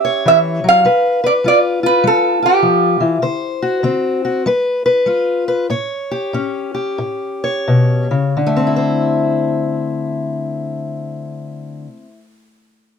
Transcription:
Already playing: steel-string acoustic guitar A2 C#4 G4, resonator guitar played with a steel bar E5
0.05 steel-string acoustic guitar C#5
0.26 steel-string acoustic guitar E3, resonator guitar played with a steel bar E5
0.64 steel-string acoustic guitar F#3
0.69 resonator guitar played with a steel bar F5
0.85 steel-string acoustic guitar G3 B4
1.24 steel-string acoustic guitar B4, resonator guitar played with a steel bar D5
1.44 steel-string acoustic guitar G3 F4, resonator guitar played with a steel bar D5
1.83 steel-string acoustic guitar F4, resonator guitar played with a steel bar B4
2.04 steel-string acoustic guitar G3, resonator guitar played with a steel bar A4
2.42 steel-string acoustic guitar F4, resonator guitar played with a steel bar G4
2.62 steel-string acoustic guitar F3
3.00 steel-string acoustic guitar E3
3.22 steel-string acoustic guitar D3 C5
3.62 steel-string acoustic guitar F#4
3.83 steel-string acoustic guitar D3 C4
4.25 steel-string acoustic guitar F#4
4.46 steel-string acoustic guitar G3 B4
4.86 steel-string acoustic guitar B4
5.06 steel-string acoustic guitar G3 F4
5.48 steel-string acoustic guitar B4
5.70 steel-string acoustic guitar A2 C#5
6.11 steel-string acoustic guitar G4
6.33 steel-string acoustic guitar A2 C#4
6.75 steel-string acoustic guitar G4
6.98 steel-string acoustic guitar A2
7.44 steel-string acoustic guitar C#5
7.68 steel-string acoustic guitar B2
8.11 steel-string acoustic guitar C#3
8.37 steel-string acoustic guitar D3
8.47 steel-string acoustic guitar A3
8.56 steel-string acoustic guitar C4
8.67 steel-string acoustic guitar E4
8.76 steel-string acoustic guitar C5

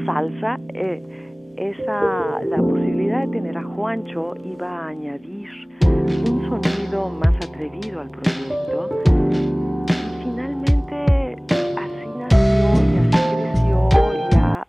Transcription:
Already playing: felt piano E3 A#3 C4 D4 G4 E5
1.79 felt piano C5
2.02 felt piano A#4
2.19 felt piano A4
2.42 felt piano G4
2.57 felt piano F3 A#3 C4
2.61 felt piano D4 A4
5.81 felt piano D2 F3 A3 C4, kick, closed hi-hat
5.86 felt piano E4 G4
6.08 snare
6.26 closed hi-hat
6.63 snare, closed hi-hat
7.24 kick
7.42 closed hi-hat
7.82 closed hi-hat
8.24 snare, closed hi-hat
8.50 felt piano D5
8.68 felt piano C5
8.91 felt piano A4
9.05 felt piano D2 F3 A3 B3, kick, closed hi-hat
9.10 felt piano D4 F4
9.18 felt piano G4
9.32 snare
9.88 snare, closed hi-hat
10.67 kick, closed hi-hat
11.08 kick
11.49 felt piano F4 D5, snare, closed hi-hat
12.30 upright bass C2, felt piano G4 E5, kick, closed hi-hat, crash
12.73 felt piano E3 A#3 D4, shaker
12.96 upright bass A#1
13.12 felt piano C5 A5, snare, closed hi-hat
13.54 upright bass A#1, shaker
13.91 felt piano G5, kick, closed hi-hat
13.96 felt piano A#4
14.32 upright bass A1, felt piano E3 A#3, kick, closed hi-hat, shaker
14.36 felt piano D4

